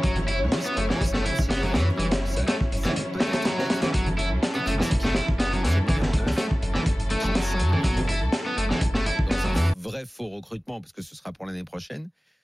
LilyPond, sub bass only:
\new Staff \with { instrumentName = "Sub bass" } { \clef bass \time 4/4 \key fis \minor \tempo 4 = 123 fis,,8. cis,16 r8 fis,,16 r16 fis,,8 r16 fis,,8. fis,16 r16 | fis,,8. cis,16 r8 fis,,16 r2 r16 | fis,,8. cis,16 r8 fis,,16 r16 fis,,8 r16 fis,,8. fis,16 r16 | fis,,8. cis,16 r8 fis,,16 r16 fis,,8 r16 fis,,8. fis,16 r16 |
fis,,8. cis,16 r8 fis,,16 r16 fis,,8 r16 fis,,8. fis,16 r16 | }